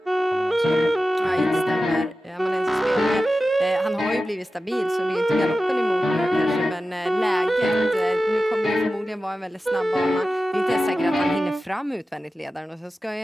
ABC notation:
X:1
M:4/4
L:1/16
Q:1/4=103
K:B
V:1 name="Alto saxophone"
F3 A3 F4 F4 z2 | F3 B =A2 c c4 z4 z | F3 A3 F4 F4 z2 | F3 B3 =A8 z2 |
z2 B =A3 F2 F3 E =D3 z |]
V:2 name="Clean electric guitar"
z4 [E,A,D] z4 [E,A,D] z [E,A,D] [E,A,D] z3 | z4 [=A,DG] z6 [A,DG] z4 | z4 [E,A,D] z4 [E,A,D] z [E,A,D] [E,A,D] z3 | z4 [=A,DG] z6 [A,DG] z4 |
z4 [CF=A] z4 [CFA] z [CFA] [CFA] z3 |]